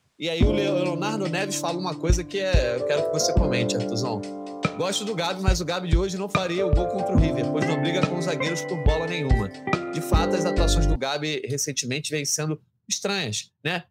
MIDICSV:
0, 0, Header, 1, 5, 480
1, 0, Start_track
1, 0, Key_signature, -1, "minor"
1, 0, Tempo, 845070
1, 237, Time_signature, 4, 2, 24, 8
1, 6226, End_track
2, 0, Start_track
2, 0, Title_t, "Felt piano"
2, 0, Program_c, 0, 0
2, 227, Note_on_c, 0, 50, 64
2, 237, Note_on_c, 0, 62, 61
2, 247, Note_on_c, 0, 64, 58
2, 256, Note_on_c, 0, 65, 60
2, 267, Note_on_c, 0, 72, 76
2, 358, Control_c, 0, 64, 127
2, 1429, Note_off_c, 0, 72, 0
2, 1447, Note_on_c, 0, 72, 56
2, 1450, Note_on_c, 0, 67, 46
2, 1568, Note_off_c, 0, 72, 0
2, 1570, Note_off_c, 0, 67, 0
2, 1588, Note_on_c, 0, 74, 69
2, 1592, Note_on_c, 0, 69, 56
2, 1681, Note_off_c, 0, 74, 0
2, 1681, Note_on_c, 0, 76, 68
2, 1683, Note_off_c, 0, 69, 0
2, 1685, Note_on_c, 0, 71, 62
2, 1805, Note_off_c, 0, 76, 0
2, 1807, Note_off_c, 0, 71, 0
2, 1820, Note_on_c, 0, 77, 60
2, 1823, Note_on_c, 0, 72, 58
2, 1889, Note_off_c, 0, 50, 0
2, 1894, Note_off_c, 0, 62, 0
2, 1899, Note_off_c, 0, 64, 0
2, 1904, Note_off_c, 0, 65, 0
2, 1905, Note_on_c, 0, 55, 65
2, 1915, Note_on_c, 0, 62, 61
2, 1924, Control_c, 0, 64, 0
2, 1924, Note_on_c, 0, 65, 67
2, 1935, Note_on_c, 0, 69, 63
2, 1936, Note_off_c, 0, 72, 0
2, 1944, Note_on_c, 0, 72, 83
2, 2014, Control_c, 0, 64, 127
2, 2043, Note_off_c, 0, 77, 0
2, 3343, Note_off_c, 0, 69, 0
2, 3348, Note_off_c, 0, 72, 0
2, 3736, Note_on_c, 0, 74, 67
2, 3739, Note_on_c, 0, 69, 58
2, 3808, Note_off_c, 0, 55, 0
2, 3813, Note_off_c, 0, 62, 0
2, 3818, Note_off_c, 0, 65, 0
2, 3835, Note_off_c, 0, 74, 0
2, 3836, Note_off_c, 0, 69, 0
2, 3846, Note_on_c, 0, 77, 67
2, 3850, Note_on_c, 0, 72, 57
2, 3968, Note_off_c, 0, 77, 0
2, 3970, Note_off_c, 0, 72, 0
2, 3972, Note_on_c, 0, 79, 65
2, 3976, Note_on_c, 0, 74, 50
2, 4059, Note_on_c, 0, 50, 78
2, 4069, Note_on_c, 0, 62, 64
2, 4079, Note_on_c, 0, 76, 65
2, 4085, Control_c, 0, 64, 0
2, 4089, Note_on_c, 0, 65, 69
2, 4099, Note_on_c, 0, 60, 85
2, 4199, Note_off_c, 0, 79, 0
2, 4200, Control_c, 0, 64, 127
2, 4201, Note_off_c, 0, 74, 0
2, 5725, Note_off_c, 0, 50, 0
2, 5730, Note_off_c, 0, 62, 0
2, 5735, Note_off_c, 0, 76, 0
2, 5740, Note_off_c, 0, 65, 0
2, 5743, Note_on_c, 0, 55, 62
2, 5745, Note_off_c, 0, 60, 0
2, 5754, Note_on_c, 0, 62, 60
2, 5764, Control_c, 0, 64, 0
2, 5764, Note_on_c, 0, 65, 58
2, 5774, Note_on_c, 0, 69, 60
2, 5783, Note_on_c, 0, 71, 60
2, 5811, Note_off_c, 0, 71, 0
2, 5820, Note_on_c, 0, 72, 70
2, 5855, Control_c, 0, 64, 127
2, 6226, Note_off_c, 0, 55, 0
2, 6226, Note_off_c, 0, 62, 0
2, 6226, Note_off_c, 0, 65, 0
2, 6226, Note_off_c, 0, 69, 0
2, 6226, Note_off_c, 0, 72, 0
2, 6226, End_track
3, 0, Start_track
3, 0, Title_t, "Clean electric guitar"
3, 0, Program_c, 1, 27
3, 4329, Note_on_c, 1, 69, 105
3, 4630, Note_off_c, 1, 69, 0
3, 4630, Note_on_c, 1, 67, 105
3, 4745, Note_off_c, 1, 67, 0
3, 4772, Note_on_c, 1, 72, 72
3, 4802, Note_off_c, 1, 72, 0
3, 4808, Note_on_c, 1, 71, 100
3, 5043, Note_off_c, 1, 71, 0
3, 5045, Note_on_c, 1, 69, 89
3, 5264, Note_off_c, 1, 69, 0
3, 5285, Note_on_c, 1, 67, 86
3, 5339, Note_off_c, 1, 67, 0
3, 5494, Note_on_c, 1, 67, 67
3, 5523, Note_off_c, 1, 67, 0
3, 5528, Note_on_c, 1, 65, 88
3, 5769, Note_off_c, 1, 65, 0
3, 5769, Note_on_c, 1, 67, 77
3, 5986, Note_off_c, 1, 67, 0
3, 6010, Note_on_c, 1, 65, 86
3, 6226, Note_off_c, 1, 65, 0
3, 6226, End_track
4, 0, Start_track
4, 0, Title_t, "Sub bass"
4, 0, Program_c, 2, 38
4, 6004, Note_on_c, 2, 31, 108
4, 6226, Note_off_c, 2, 31, 0
4, 6226, End_track
5, 0, Start_track
5, 0, Title_t, "Drums"
5, 239, Note_on_c, 9, 36, 104
5, 239, Note_on_c, 9, 42, 62
5, 296, Note_off_c, 9, 36, 0
5, 296, Note_off_c, 9, 42, 0
5, 380, Note_on_c, 9, 42, 37
5, 437, Note_off_c, 9, 42, 0
5, 485, Note_on_c, 9, 42, 60
5, 542, Note_off_c, 9, 42, 0
5, 616, Note_on_c, 9, 42, 38
5, 673, Note_off_c, 9, 42, 0
5, 710, Note_on_c, 9, 42, 66
5, 767, Note_off_c, 9, 42, 0
5, 862, Note_on_c, 9, 42, 41
5, 919, Note_off_c, 9, 42, 0
5, 957, Note_on_c, 9, 42, 68
5, 1014, Note_off_c, 9, 42, 0
5, 1090, Note_on_c, 9, 42, 39
5, 1147, Note_off_c, 9, 42, 0
5, 1192, Note_on_c, 9, 36, 84
5, 1206, Note_on_c, 9, 42, 67
5, 1248, Note_off_c, 9, 36, 0
5, 1263, Note_off_c, 9, 42, 0
5, 1312, Note_on_c, 9, 42, 45
5, 1369, Note_off_c, 9, 42, 0
5, 1437, Note_on_c, 9, 42, 56
5, 1446, Note_on_c, 9, 36, 80
5, 1494, Note_off_c, 9, 42, 0
5, 1503, Note_off_c, 9, 36, 0
5, 1578, Note_on_c, 9, 42, 41
5, 1635, Note_off_c, 9, 42, 0
5, 1688, Note_on_c, 9, 42, 64
5, 1744, Note_off_c, 9, 42, 0
5, 1798, Note_on_c, 9, 42, 39
5, 1854, Note_off_c, 9, 42, 0
5, 1914, Note_on_c, 9, 42, 71
5, 1916, Note_on_c, 9, 36, 100
5, 1971, Note_off_c, 9, 42, 0
5, 1973, Note_off_c, 9, 36, 0
5, 2045, Note_on_c, 9, 42, 38
5, 2102, Note_off_c, 9, 42, 0
5, 2158, Note_on_c, 9, 42, 68
5, 2215, Note_off_c, 9, 42, 0
5, 2299, Note_on_c, 9, 42, 38
5, 2356, Note_off_c, 9, 42, 0
5, 2404, Note_on_c, 9, 42, 61
5, 2461, Note_off_c, 9, 42, 0
5, 2536, Note_on_c, 9, 42, 39
5, 2593, Note_off_c, 9, 42, 0
5, 2630, Note_on_c, 9, 42, 67
5, 2639, Note_on_c, 9, 37, 92
5, 2686, Note_off_c, 9, 42, 0
5, 2696, Note_off_c, 9, 37, 0
5, 2783, Note_on_c, 9, 42, 42
5, 2840, Note_off_c, 9, 42, 0
5, 2878, Note_on_c, 9, 42, 67
5, 2935, Note_off_c, 9, 42, 0
5, 3012, Note_on_c, 9, 42, 39
5, 3068, Note_off_c, 9, 42, 0
5, 3112, Note_on_c, 9, 36, 78
5, 3128, Note_on_c, 9, 42, 76
5, 3169, Note_off_c, 9, 36, 0
5, 3185, Note_off_c, 9, 42, 0
5, 3234, Note_on_c, 9, 42, 42
5, 3291, Note_off_c, 9, 42, 0
5, 3358, Note_on_c, 9, 42, 52
5, 3366, Note_on_c, 9, 36, 85
5, 3415, Note_off_c, 9, 42, 0
5, 3423, Note_off_c, 9, 36, 0
5, 3500, Note_on_c, 9, 42, 41
5, 3557, Note_off_c, 9, 42, 0
5, 3606, Note_on_c, 9, 37, 111
5, 3609, Note_on_c, 9, 42, 66
5, 3663, Note_off_c, 9, 37, 0
5, 3666, Note_off_c, 9, 42, 0
5, 3718, Note_on_c, 9, 42, 43
5, 3775, Note_off_c, 9, 42, 0
5, 3822, Note_on_c, 9, 36, 82
5, 3836, Note_on_c, 9, 42, 67
5, 3879, Note_off_c, 9, 36, 0
5, 3893, Note_off_c, 9, 42, 0
5, 3967, Note_on_c, 9, 42, 41
5, 4024, Note_off_c, 9, 42, 0
5, 4078, Note_on_c, 9, 42, 69
5, 4079, Note_on_c, 9, 36, 106
5, 4135, Note_off_c, 9, 42, 0
5, 4136, Note_off_c, 9, 36, 0
5, 4222, Note_on_c, 9, 42, 39
5, 4279, Note_off_c, 9, 42, 0
5, 4326, Note_on_c, 9, 42, 67
5, 4383, Note_off_c, 9, 42, 0
5, 4457, Note_on_c, 9, 42, 40
5, 4514, Note_off_c, 9, 42, 0
5, 4551, Note_on_c, 9, 42, 71
5, 4561, Note_on_c, 9, 37, 105
5, 4608, Note_off_c, 9, 42, 0
5, 4618, Note_off_c, 9, 37, 0
5, 4703, Note_on_c, 9, 42, 44
5, 4760, Note_off_c, 9, 42, 0
5, 4798, Note_on_c, 9, 42, 74
5, 4855, Note_off_c, 9, 42, 0
5, 4933, Note_on_c, 9, 42, 40
5, 4990, Note_off_c, 9, 42, 0
5, 5032, Note_on_c, 9, 36, 86
5, 5048, Note_on_c, 9, 42, 76
5, 5089, Note_off_c, 9, 36, 0
5, 5105, Note_off_c, 9, 42, 0
5, 5154, Note_on_c, 9, 42, 43
5, 5210, Note_off_c, 9, 42, 0
5, 5279, Note_on_c, 9, 42, 54
5, 5287, Note_on_c, 9, 36, 86
5, 5336, Note_off_c, 9, 42, 0
5, 5344, Note_off_c, 9, 36, 0
5, 5420, Note_on_c, 9, 42, 43
5, 5477, Note_off_c, 9, 42, 0
5, 5527, Note_on_c, 9, 37, 108
5, 5530, Note_on_c, 9, 42, 72
5, 5583, Note_off_c, 9, 37, 0
5, 5587, Note_off_c, 9, 42, 0
5, 5640, Note_on_c, 9, 42, 45
5, 5697, Note_off_c, 9, 42, 0
5, 5757, Note_on_c, 9, 36, 97
5, 5758, Note_on_c, 9, 42, 70
5, 5814, Note_off_c, 9, 36, 0
5, 5815, Note_off_c, 9, 42, 0
5, 5888, Note_on_c, 9, 42, 44
5, 5945, Note_off_c, 9, 42, 0
5, 6000, Note_on_c, 9, 42, 73
5, 6056, Note_off_c, 9, 42, 0
5, 6142, Note_on_c, 9, 42, 39
5, 6199, Note_off_c, 9, 42, 0
5, 6226, End_track
0, 0, End_of_file